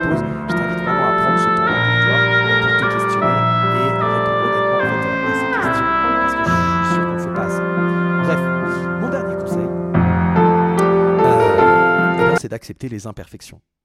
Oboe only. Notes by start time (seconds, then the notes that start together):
Already playing: C5
0.49 A#4
0.87 A4
1.68 A#4
2.83 D5
3.22 E5
4.01 D5
4.80 C5
5.63 E4
6.47 E4
7.34 F4
11.59 F5